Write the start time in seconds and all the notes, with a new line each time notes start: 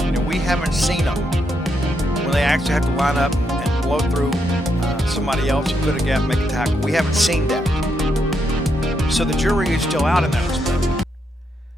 Already playing: D#3 F3 G#3 C4 F4
0.00 F1
0.16 G#3, closed hi-hat
0.33 F1 D#3 C4, snare, closed hi-hat
0.49 F3 C4, closed hi-hat
0.66 F1 D#3, closed hi-hat
0.83 C4 D#4, closed hi-hat
0.99 F1 D#3 F3, kick, closed hi-hat
1.16 G#3, closed hi-hat
1.33 F2 D#3 F3, kick, closed hi-hat
1.49 C4, closed hi-hat
1.66 C2 D#3 F3, snare, closed hi-hat
1.82 F3 D#4, closed hi-hat
1.99 F1 D#3, closed hi-hat
2.16 G#3, closed hi-hat
2.32 A#1 C#3 F3 A#3, kick, closed hi-hat
2.49 C#4, closed hi-hat
2.66 A#1 F3 A#3, closed hi-hat
2.82 F4, closed hi-hat
2.99 A#1 F3 F4, snare, closed hi-hat
3.16 A#3 C4, closed hi-hat
3.32 A#1 F3, kick, closed hi-hat
3.49 C#4 F4, closed hi-hat
3.66 A#1 F3 A#3, kick, closed hi-hat
3.82 F4, closed hi-hat
3.99 A#1 F3 A#3, kick, closed hi-hat
4.16 C4, closed hi-hat
4.33 F2 F3 A#3, snare, closed hi-hat
4.49 A#3 C#4, closed hi-hat
4.66 A#1 F3, closed hi-hat
4.82 C#4 F4, closed hi-hat
4.99 G#1 D#3 G#3 G4, kick, closed hi-hat
5.16 G#3, closed hi-hat
5.33 G#1 D#3 G#3, closed hi-hat
5.49 C4, closed hi-hat
5.66 G#1 D#3 D#4, snare, closed hi-hat
5.83 G#3 D#4, closed hi-hat
5.99 G#1 D#3, closed hi-hat
6.16 G#3 D#4, closed hi-hat
6.33 G#1 D#3 G#3, kick, closed hi-hat
6.49 C4, closed hi-hat
6.66 G#2 D#3 G#3, kick, closed hi-hat
6.83 D#4, closed hi-hat
6.99 D#2 D#3 G#3, snare, closed hi-hat
7.16 G#3, closed hi-hat
7.33 G#1 D#3, closed hi-hat
7.49 C4, closed hi-hat
7.66 D#1 D#3 A#3 C#4, kick, closed hi-hat
7.83 D#4, snare, closed hi-hat
7.99 D#1 D#3, closed hi-hat
8.16 A#3, closed hi-hat
8.32 D#1 D#3 A#3, snare, closed hi-hat
8.49 D#3 C#4, closed hi-hat
8.66 D#1 D#3, kick, closed hi-hat
8.83 A#3 D#4, closed hi-hat
8.99 D#1 D#3, kick, closed hi-hat
9.16 A#3, closed hi-hat
9.33 D#1 D#3 D#4, closed hi-hat
9.49 A#3, closed hi-hat
9.66 A#1 D#3 C#4, snare, closed hi-hat
9.83 D#3 A#4, closed hi-hat
9.99 D#2 C#4, closed hi-hat, high tom
10.16 G3 C#4, closed hi-hat, mid tom
10.33 F1 F3 G#3 C4 F4, kick, closed hi-hat, crash, shaker
10.49 C4, closed hi-hat
10.66 F1 F3, open hi-hat, shaker
10.83 F4, closed hi-hat, shaker
10.99 F1 F3 C4, kick, snare, closed hi-hat, shaker